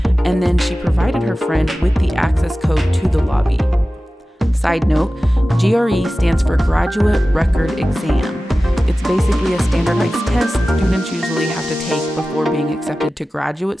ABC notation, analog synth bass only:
X:1
M:4/4
L:1/16
Q:1/4=110
K:Ebmix
V:1 name="Analog synth bass" clef=bass
B,,, z2 =D,, z2 B,,,2 B,,2 z B,,, z B,,, E,, B,,, | E,,2 z E, F,,2 E,,2 A,,, B,,, z A,,, z4 | B,,, z2 D,, z2 B,,,2 B,,2 z B,,, z B,,, F,,, C,, | F,,,2 z F,, G,,,2 F,,,2 z G,,, z B,,, z2 F,,,2 |
B,,, z2 =D,, z2 B,,,2 B,,2 z B,,, z B,,, E,, B,,, | z16 |]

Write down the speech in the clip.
And then she provided her friend with the access code to the lobby. Side note GRE stands for Graduate Record Exam. It's basically a standardized test students usually have to take before being accepted to graduate